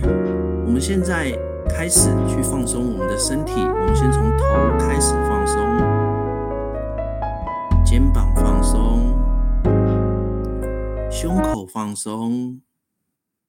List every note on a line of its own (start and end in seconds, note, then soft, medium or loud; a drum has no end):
0.02 1.62 D#2 medium
0.02 1.93 F#3 medium
0.02 1.96 C#4 soft
0.02 1.96 D#4 soft
0.02 1.97 F4 soft
0.08 1.98 A#4 medium
1.02 1.62 C5 soft
1.32 1.82 C#5 soft
1.65 1.94 D#2 medium
1.65 2.15 D#5 medium
1.95 3.84 G#1 medium
1.95 3.87 F#3 medium
1.95 3.87 C4 soft
1.95 3.88 D#4 soft
1.95 3.89 E4 soft
2.00 3.89 G#4 medium
2.99 3.26 C5 medium
3.24 3.48 D#4 medium
3.46 3.74 F#4 medium
3.73 4.00 A4 medium
3.88 5.75 C#2 medium
3.98 4.23 G#4 medium
4.22 4.43 A4 medium
4.41 4.71 C#5 loud
4.54 7.71 E3 medium
4.54 5.77 B3 medium
4.54 5.78 C#4 medium
4.54 7.72 G#4 medium
4.70 4.95 A4 medium
4.93 6.80 G#4 medium
5.78 7.36 G#1 medium
5.78 7.70 B3 soft
5.78 7.71 C#4 soft
5.78 7.72 E4 medium
6.26 6.56 B4 soft
6.51 6.84 C#5 soft
6.74 7.20 D#5 medium
6.98 7.40 E5 medium
7.22 7.52 G#5 medium
7.42 muted upright bass stroke soft
7.47 7.81 B5 medium
7.71 9.61 E1 medium
8.35 9.64 E3 medium
8.35 9.65 B3 medium
8.35 9.65 C#4 medium
8.35 9.64 D#4 soft
8.35 9.64 G#4 medium
9.65 11.54 G#1 medium
9.65 11.54 F#3 medium
9.65 11.54 G#3 medium
9.65 11.54 C4 medium
9.65 11.54 D#4 medium
9.65 11.54 G#4 medium
10.63 11.26 C5 soft
10.97 11.47 D#5 soft
11.29 11.54 F#5 medium
11.36 11.54 D#4 medium